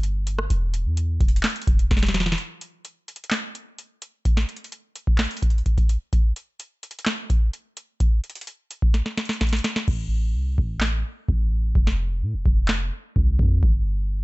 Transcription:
Already playing: G1
0.03 closed hi-hat
0.27 closed hi-hat
0.39 cross-stick
0.50 E1, closed hi-hat
0.74 closed hi-hat
0.85 E2
0.97 closed hi-hat
1.21 E1, kick, closed hi-hat
1.28 closed hi-hat
1.36 closed hi-hat
1.43 snare, clap, closed hi-hat
1.50 closed hi-hat
1.56 closed hi-hat
1.62 closed hi-hat
1.67 E1, kick, closed hi-hat
1.79 closed hi-hat
1.91 E1, kick, snare, closed hi-hat
1.97 snare, closed hi-hat
2.03 snare, closed hi-hat
2.09 snare
2.14 snare, closed hi-hat
2.20 snare
2.26 snare
2.32 snare
2.38 closed hi-hat
2.61 closed hi-hat
2.85 closed hi-hat
3.08 closed hi-hat
3.16 closed hi-hat
3.24 closed hi-hat
3.31 snare, clap, closed hi-hat
3.55 closed hi-hat
3.78 closed hi-hat
4.02 closed hi-hat
4.25 kick, closed hi-hat
4.37 snare
4.49 closed hi-hat
4.57 closed hi-hat
4.64 closed hi-hat
4.72 closed hi-hat
4.96 closed hi-hat
5.07 kick
5.18 snare, clap, closed hi-hat
5.25 closed hi-hat
5.31 closed hi-hat
5.37 closed hi-hat
5.42 kick, closed hi-hat
5.50 closed hi-hat
5.58 closed hi-hat
5.66 kick, closed hi-hat
5.78 kick, closed hi-hat
5.89 closed hi-hat
6.13 kick, closed hi-hat
6.36 closed hi-hat
6.60 closed hi-hat
6.83 closed hi-hat
6.91 closed hi-hat
6.99 closed hi-hat
7.06 snare, clap, closed hi-hat
7.30 kick, closed hi-hat
7.53 closed hi-hat
7.77 closed hi-hat
8.00 kick, closed hi-hat
8.24 closed hi-hat
8.30 closed hi-hat
8.35 closed hi-hat
8.41 closed hi-hat
8.47 closed hi-hat
8.71 closed hi-hat
8.82 kick
8.94 snare, closed hi-hat
9.06 snare
9.18 snare, closed hi-hat
9.25 snare, closed hi-hat
9.33 closed hi-hat
9.41 kick, snare, closed hi-hat
9.47 closed hi-hat
9.49 snare, closed hi-hat
9.53 closed hi-hat
9.57 closed hi-hat
9.59 closed hi-hat
9.64 snare, closed hi-hat
9.76 snare
9.88 A1, kick, crash
10.35 C2
10.58 A1, kick
10.81 snare, clap
11.29 A1, kick
11.75 F1, kick
11.87 snare
12.22 A2
12.34 F1
12.46 F1, kick
12.68 snare, clap
13.16 C2, kick
13.39 F2, kick
13.63 G1, kick

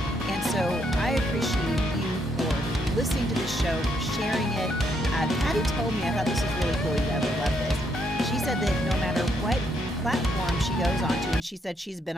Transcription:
Already playing: D#3 A#3 D#4 F#4
0.08 D#1 D#2 A#2
0.20 G#1 G#2 D#3 G#3 C#6, open hi-hat
0.35 G#5
0.44 D#1 D#2 A#2 A#5, snare, open hi-hat
0.60 G#5
0.69 D#1 D#2 A#2 D#5, open hi-hat
0.81 D#1 D#2 A#2 F#5
0.93 D#1 D#2 A#2 D#5, kick, open hi-hat
1.06 D#1 D#2 A#2 A#4
1.16 G#1 G#2 D#3 C#5, kick, open hi-hat
1.29 D#1 D#2 A#2 A#4
1.41 D#1 D#2 A#2 F#4, snare, open hi-hat
1.53 D#1 D#2 A#2, kick
1.66 D#1 D#2 A#2 D#4, open hi-hat
1.78 G#1 G#2 D#3, kick
1.90 D#1 D#2 A#2, open hi-hat
2.01 B1 B2 F#3
2.14 D#1 D#2 A#2, open hi-hat
2.38 D#1 D#2 A#2, snare, open hi-hat
2.51 A#1 A#2 F3 A#3, kick
2.63 open hi-hat
2.75 B1 B2 F#3, kick
2.87 D#1 D#2 A#2, kick, open hi-hat
2.99 D#1 D#2 A#2
3.11 D#1 D#2 A#2, kick, open hi-hat
3.24 D#1 D#2 A#2
3.34 G#1 G#2 D#3 G#3, snare, open hi-hat
3.60 D#2 D#3 A#3 D#4, kick, open hi-hat
3.84 C#2 C#3 G#3 C#6, kick, open hi-hat
3.95 D#1 D#2 A#2
4.07 G#1 G#2 D#3 G#3 C#6, open hi-hat
4.22 G#5
4.31 D#1 D#2 A#2 A#5, snare, open hi-hat
4.45 G#5
4.56 D#1 D#2 A#2 D#5, open hi-hat
4.68 D#1 D#2 A#2 F#5
4.80 D#1 D#2 A#2 D#5, kick, crash
4.92 D#1 D#2 A#2 A#4
5.04 G#1 G#2 D#3 C#5, kick, open hi-hat
5.16 D#1 D#2 A#2 A#4
5.28 D#1 D#2 A#2 F#4, snare, open hi-hat
5.41 D#1 D#2 A#2, kick
5.51 D#1 D#2 A#2 D#4, open hi-hat
5.64 G#1 G#2 D#3, kick
5.75 D#1 D#2, open hi-hat
5.79 A#2
5.88 B1 B2 F#3
6.00 D#1 D#2 A#2 G#5, open hi-hat
6.13 D#5
6.24 D#1 D#2 A#2 G#5, snare, open hi-hat
6.37 A#1 A#2 F3 A#3 D#5, kick
6.50 G#5, open hi-hat
6.62 B1 B2 F#3 D#5, kick
6.73 D#1 D#2 A#2 D#5, kick, open hi-hat
6.85 D#1 D#2 A#2
6.97 D#1 D#2 A#2, kick, open hi-hat
7.09 D#1 D#2 A#2
7.20 G#1 G#2 D#3 G#3, snare, open hi-hat
7.46 D#2 D#3 A#3 D#4, kick, open hi-hat
7.70 C#2 C#3 G#3, kick, open hi-hat
7.81 D#1 D#2 A#2
7.93 G#1 G#2 D#3 G#3 G#5, open hi-hat
8.18 D#1 D#2 A#2, snare, open hi-hat
8.43 D#1 D#2 A#2 F#5, open hi-hat
8.55 D#1 D#2 A#2
8.67 D#1 D#2 A#2 C#5, kick, open hi-hat
8.78 D#1 D#2 A#2
8.91 G#1 G#2 D#3 D#5, kick, open hi-hat
9.03 D#1 D#2 A#2
9.15 D#1 D#2 A#2, snare, open hi-hat
9.27 D#1 D#2 A#2, kick
9.39 D#1 D#2 A#2, open hi-hat
9.52 G#1 G#2 D#3, kick
9.63 D#1 D#2 A#2, open hi-hat
9.74 B1 B2 F#3
9.88 D#1 D#2 A#2, open hi-hat
10.12 D#1 D#2 A#2, snare, open hi-hat
10.24 A#1 A#2 F3 A#3 C#6, kick
10.36 A#5, open hi-hat
10.47 B1 B2 F#3, kick
10.52 C#6
10.59 D#1 D#2 A#2 A#5, kick, open hi-hat
10.72 D#1 D#2 A#2 A5
10.84 D#1 D#2 A#2 G#5, kick, open hi-hat
10.97 D#1 D#2 A#2 A#5
11.09 G#1 G#2 D#3 G#3, snare, open hi-hat
11.13 G#5
11.24 F#5
11.33 D#2 D#3 A#3 D#4 G#5, kick, open hi-hat

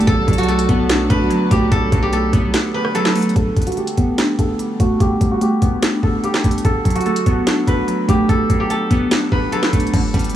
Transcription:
Already playing: G4 D5 A5
0.01 closed hi-hat
0.07 B1 D3 F#4 A4 B4, kick, closed hi-hat
0.27 B1 F#3, kick, closed hi-hat
0.33 closed hi-hat
0.38 F#4, closed hi-hat
0.43 closed hi-hat
0.48 A3 A4, closed hi-hat
0.59 closed hi-hat
0.69 B1 B3, kick, closed hi-hat
0.89 D4, snare, clap, closed hi-hat
1.10 B1 D3 B4, kick, closed hi-hat
1.30 F#3, closed hi-hat
1.51 B1 A3 G4, kick, closed hi-hat
1.71 B1 D3 A4, kick, closed hi-hat
1.92 B1 F#3, kick, closed hi-hat
2.02 G4
2.13 A3 A4, closed hi-hat
2.33 B1 B3, kick, closed hi-hat
2.54 D4, snare, clap, closed hi-hat
2.74 D3 B4
2.85 cross-stick
2.95 F#3 A4, closed hi-hat
3.05 snare, clap
3.15 A3, closed hi-hat, open hi-hat
3.22 closed hi-hat
3.29 closed hi-hat
3.36 D3 A4, kick, closed hi-hat
3.57 G3, kick, closed hi-hat
3.62 closed hi-hat
3.67 F#4, closed hi-hat
3.72 closed hi-hat
3.77 A3 G4, closed hi-hat
3.87 closed hi-hat
3.97 B3, kick, closed hi-hat
4.18 D4, snare, clap, closed hi-hat
4.39 D3 A4, kick, closed hi-hat
4.59 G3, closed hi-hat
4.80 A3 F#4, kick, closed hi-hat
5.00 D3 G4, kick, closed hi-hat
5.21 G3, kick, closed hi-hat
5.31 F#4
5.41 A3 G4, closed hi-hat
5.62 B3, kick, closed hi-hat
5.82 D4, snare, clap, closed hi-hat
6.03 D3 A4, kick
6.24 G3 G4, closed hi-hat
6.34 snare, clap
6.44 A3, kick, closed hi-hat
6.51 closed hi-hat
6.58 closed hi-hat
6.65 D3 A4, kick, closed hi-hat
6.85 F#3, kick, closed hi-hat
6.90 closed hi-hat
6.96 F#4, closed hi-hat
7.01 closed hi-hat
7.06 A3 A4, closed hi-hat
7.16 closed hi-hat
7.26 B3, kick, closed hi-hat
7.47 D4, snare, clap, closed hi-hat
7.67 D3 B4, kick, closed hi-hat
7.88 F#3, closed hi-hat
8.08 A3 G4, kick, closed hi-hat
8.29 D3 A4, kick, closed hi-hat
8.50 F#3, kick, closed hi-hat
8.60 G4
8.70 A3 A4, closed hi-hat
8.90 B3, kick, closed hi-hat
9.11 D4, snare, clap, closed hi-hat
9.32 D3 B4, kick
9.52 F#3 A4, closed hi-hat
9.63 snare, clap
9.73 A3, kick, closed hi-hat
9.80 closed hi-hat
9.87 closed hi-hat
9.93 G1 D3, kick, closed hi-hat, crash
10.14 G1 G3, kick, closed hi-hat
10.19 closed hi-hat
10.24 closed hi-hat
10.30 closed hi-hat

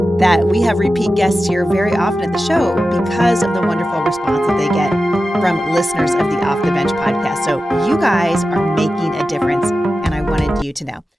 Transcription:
Already playing: F2 F3 F4 G#4 G5
0.00 G3 A#4
0.20 G#3
0.63 F4
0.85 C4 G#4
1.06 G#3 G4
1.28 G3
1.49 F3 F4 G4
1.70 G3 G4
1.92 G#3
2.35 F4 G#4
2.56 C4 F4 A#4
2.77 G#3 F4 C5
2.99 G3 A#4
3.20 F3 F4 F5 G5 C6
3.42 G3 A#4
3.63 G#3
4.06 F4
4.27 C4 G#4
4.49 G#3 G4
4.70 G3
4.92 F3 F4
5.13 G3 G4
5.35 G#3
5.77 F4
5.99 C4 F4
6.20 G#3 G4
6.42 G3 G#4
6.63 F3 F4 C6
6.85 G3 A#4
7.06 G#3
7.49 F4
7.70 C4 G#4
7.92 G#3 G4
8.13 G3
8.34 F3 F4
8.56 G3 G4
8.77 G#3
9.20 F4
9.42 C4 F4
9.63 G#3 F4
9.85 G3
10.06 F1 F3 F4 G#4 G5, kick, closed hi-hat
10.27 G3 A#4
10.38 F1, kick, closed hi-hat
10.49 G#3

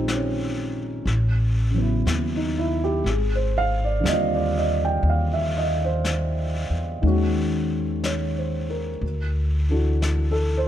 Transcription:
Already playing: A#1 D#3 G#3 C4 C#4 D#4 F4 G4
0.08 brush sweep, snare, hi-hat pedal
0.14 C#4
1.06 A1, brush sweep, snare
1.71 C#3 F#3
1.78 B3 E4
2.06 D#2, brush sweep, snare, hi-hat pedal
2.36 D#4
2.58 E4
2.84 G4
3.04 G#1, brush sweep, snare
3.09 G#4
3.35 C5
3.58 F5
3.85 D5
4.00 D#2 D3 G3
4.05 C4 D#5, brush sweep, snare, hi-hat pedal
4.11 F4
4.35 D5
4.58 D#5
4.85 G5
5.03 D#2, brush sweep
5.10 F5
5.34 E5
5.58 D#5
5.85 C5
6.05 brush sweep, snare, hi-hat pedal
6.70 E2
7.01 D#2 D#3 G#3 C#4, brush sweep
7.07 F#4
8.04 C#5, brush sweep, snare, hi-hat pedal
8.38 C5
8.70 A#4
9.01 D2, brush sweep
9.69 E3 D4 F#4 A4
10.02 brush sweep, snare, hi-hat pedal
10.31 A4
10.58 C5

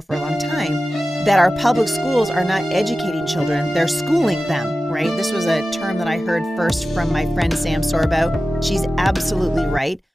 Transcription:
0.10 D3 D4 F4 F5
0.33 D4
0.53 F4
0.94 D4 E5
1.15 D4
1.36 E5
1.74 D#3 D#4 F4 G4 F5
1.97 D#4
2.18 G4
2.58 D#4 F5
2.80 D#4
3.00 F5
3.20 D#3 D#4 F4 G4
3.39 D3 D4 F4 F5
3.61 D4
3.82 F4
4.23 D4 E5
4.44 D4
4.64 E5
5.04 A3 A4 D5 E5
5.26 A3
5.47 E4
5.89 A3
6.08 A3
6.28 A5
6.68 D1 D3 D4 E4 F4, kick, crash
6.90 D4
7.11 F4
7.42 D1, kick
7.52 D4, snare, clap
7.73 D4
7.93 E5
8.03 D1, kick
8.32 D#1 D#3 D#4 F4 G4
8.55 D#4
8.75 G4
9.06 D#1, kick
9.16 D#4, snare, clap
9.37 D#4 D#5
9.57 F5

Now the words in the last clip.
for a long time, that our public schools are not educating children, they're schooling them, right? This was a term that I heard first from my friend Sam Sorbo. She's absolutely right.